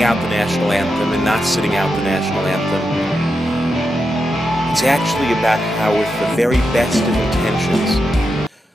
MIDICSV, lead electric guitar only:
0, 0, Header, 1, 2, 480
1, 0, Start_track
1, 0, Tempo, 400802
1, 143, Time_signature, 4, 2, 24, 8
1, 10142, End_track
2, 0, Start_track
2, 0, Title_t, "Lead electric guitar"
2, 0, Program_c, 0, 29
2, 616, Note_on_c, 0, 72, 76
2, 638, Note_on_c, 0, 60, 59
2, 839, Note_on_c, 0, 74, 87
2, 851, Note_off_c, 0, 60, 0
2, 856, Note_on_c, 0, 62, 70
2, 866, Note_off_c, 0, 72, 0
2, 1062, Note_off_c, 0, 74, 0
2, 1062, Note_on_c, 0, 76, 89
2, 1067, Note_on_c, 0, 64, 77
2, 1081, Note_off_c, 0, 62, 0
2, 1306, Note_off_c, 0, 64, 0
2, 1326, Note_off_c, 0, 76, 0
2, 1326, Note_on_c, 0, 77, 100
2, 1337, Note_on_c, 0, 65, 67
2, 2011, Note_off_c, 0, 65, 0
2, 2045, Note_on_c, 0, 69, 78
2, 2052, Note_on_c, 0, 81, 79
2, 2053, Note_off_c, 0, 77, 0
2, 2276, Note_off_c, 0, 69, 0
2, 2278, Note_off_c, 0, 81, 0
2, 2286, Note_on_c, 0, 67, 84
2, 2291, Note_on_c, 0, 79, 97
2, 2740, Note_off_c, 0, 67, 0
2, 2780, Note_off_c, 0, 79, 0
2, 2785, Note_on_c, 0, 64, 74
2, 2793, Note_on_c, 0, 76, 83
2, 2849, Note_off_c, 0, 64, 0
2, 2857, Note_off_c, 0, 76, 0
2, 3022, Note_on_c, 0, 62, 58
2, 3026, Note_on_c, 0, 74, 74
2, 3696, Note_off_c, 0, 62, 0
2, 3743, Note_off_c, 0, 74, 0
2, 4491, Note_on_c, 0, 62, 69
2, 4511, Note_on_c, 0, 74, 82
2, 4702, Note_off_c, 0, 62, 0
2, 4734, Note_off_c, 0, 74, 0
2, 4738, Note_on_c, 0, 64, 67
2, 4757, Note_on_c, 0, 76, 86
2, 4945, Note_off_c, 0, 64, 0
2, 4955, Note_off_c, 0, 76, 0
2, 4979, Note_on_c, 0, 68, 72
2, 4984, Note_on_c, 0, 80, 94
2, 5186, Note_off_c, 0, 68, 0
2, 5210, Note_off_c, 0, 80, 0
2, 5212, Note_on_c, 0, 69, 84
2, 5223, Note_on_c, 0, 81, 103
2, 5870, Note_off_c, 0, 69, 0
2, 5876, Note_off_c, 0, 81, 0
2, 5945, Note_on_c, 0, 71, 68
2, 5956, Note_on_c, 0, 83, 81
2, 6151, Note_off_c, 0, 71, 0
2, 6153, Note_off_c, 0, 83, 0
2, 6160, Note_on_c, 0, 69, 70
2, 6162, Note_on_c, 0, 81, 79
2, 6600, Note_off_c, 0, 69, 0
2, 6646, Note_off_c, 0, 81, 0
2, 6651, Note_on_c, 0, 65, 65
2, 6653, Note_on_c, 0, 77, 68
2, 6861, Note_off_c, 0, 77, 0
2, 6863, Note_off_c, 0, 65, 0
2, 6898, Note_on_c, 0, 76, 75
2, 6902, Note_on_c, 0, 64, 50
2, 7553, Note_off_c, 0, 64, 0
2, 7554, Note_off_c, 0, 76, 0
2, 8294, Note_on_c, 0, 74, 70
2, 8301, Note_on_c, 0, 62, 63
2, 8526, Note_off_c, 0, 62, 0
2, 8530, Note_on_c, 0, 76, 84
2, 8538, Note_on_c, 0, 64, 59
2, 8547, Note_off_c, 0, 74, 0
2, 8756, Note_on_c, 0, 65, 81
2, 8763, Note_off_c, 0, 76, 0
2, 8763, Note_on_c, 0, 77, 108
2, 8765, Note_off_c, 0, 64, 0
2, 8993, Note_off_c, 0, 65, 0
2, 9014, Note_off_c, 0, 77, 0
2, 9031, Note_on_c, 0, 67, 66
2, 9032, Note_on_c, 0, 79, 91
2, 9698, Note_off_c, 0, 79, 0
2, 9699, Note_off_c, 0, 67, 0
2, 10142, End_track
0, 0, End_of_file